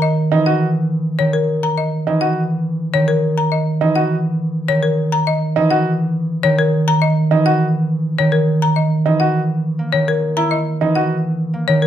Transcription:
Already playing: harp D#3
0.02 marimba D#5
0.31 harp E3, grand piano D#4
0.46 grand piano F#4, marimba F#5
1.19 harp D#3, marimba C#5
1.33 marimba A#4
1.63 marimba A#5
1.78 marimba D#5
2.07 harp E3, grand piano D#4
2.21 grand piano F#4, marimba F#5
2.94 harp D#3, marimba C#5
3.08 marimba A#4
3.38 marimba A#5
3.52 marimba D#5
3.81 harp E3, grand piano D#4
3.95 grand piano F#4, marimba F#5
4.68 harp D#3, marimba C#5
4.83 marimba A#4
5.12 marimba A#5
5.27 marimba D#5
5.56 harp E3, grand piano D#4
5.71 grand piano F#4, marimba F#5
6.43 harp D#3, marimba C#5
6.59 marimba A#4
6.88 marimba A#5
7.02 marimba D#5
7.31 harp E3, grand piano D#4
7.46 grand piano F#4, marimba F#5
8.19 harp D#3, marimba C#5
8.32 marimba A#4
8.62 marimba A#5
8.76 marimba D#5
9.06 harp E3, grand piano D#4
9.20 grand piano F#4, marimba F#5
9.79 harp A#3
9.93 harp D#3, marimba C#5
10.08 marimba A#4
10.37 grand piano E4, marimba A#5
10.51 marimba D#5
10.81 harp E3, grand piano D#4
10.95 grand piano F#4, marimba F#5
11.54 harp A#3
11.68 harp D#3, marimba C#5
11.82 marimba A#4

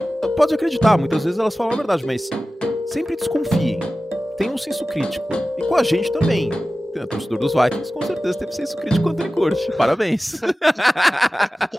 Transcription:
Already playing: kalimba C5
0.22 kalimba A#4, riq, darbuka ka
0.36 darbuka ka
0.51 darbuka ka
0.76 kalimba A#4
0.81 kalimba G#4, riq, darbuka dum, frame drum
1.11 riq, darbuka tek, frame drum
1.26 riq, darbuka ka
1.70 riq, darbuka tek, frame drum
2.01 kalimba G4, riq, darbuka ka
2.32 riq, darbuka tek, frame drum
2.61 kalimba A#4, riq, darbuka tek, frame drum
2.91 riq, darbuka tek
3.06 darbuka ka
3.21 kalimba A#4, darbuka tek
3.36 darbuka ka
3.46 kalimba D5
3.51 kalimba C5, riq, darbuka dum, frame drum
3.81 riq, darbuka tek, frame drum
3.97 darbuka ka
4.12 kalimba D5
4.41 riq, darbuka tek, frame drum
4.71 kalimba D5, darbuka ka
4.80 kalimba D5
4.88 kalimba D5
4.96 kalimba D5
5.00 kalimba D5, riq, darbuka tek, frame drum
5.09 kalimba D5
5.16 kalimba D5
5.31 kalimba C5, riq, darbuka tek, frame drum
5.61 kalimba A#4, riq, darbuka ka
5.68 kalimba A#4
5.75 kalimba A#4, darbuka ka
5.85 kalimba A#4
5.90 kalimba A#4, darbuka ka
5.98 kalimba A#4
6.05 kalimba A#4
6.21 kalimba G#4, riq, darbuka dum, frame drum
6.28 kalimba G4
6.37 kalimba G#4
6.51 riq, darbuka tek, frame drum
6.67 darbuka ka
7.11 riq, darbuka tek, frame drum
7.36 kalimba C5
7.42 kalimba A#4, darbuka ka
7.71 riq, darbuka tek, frame drum
8.01 kalimba D5, riq, darbuka tek, frame drum
8.10 kalimba D5
8.16 kalimba D5
8.24 kalimba D5
8.32 kalimba D5, riq, darbuka ka
8.41 kalimba D5
8.46 kalimba D5, darbuka ka
8.54 kalimba D5
8.61 kalimba D5, darbuka ka
8.70 kalimba D5
8.78 kalimba D5
8.91 kalimba G#4, riq, frame drum, darbuka dum
9.20 riq, darbuka tek, frame drum
9.37 kalimba A#4, darbuka ka
9.51 kalimba C5
9.81 riq, darbuka tek, frame drum

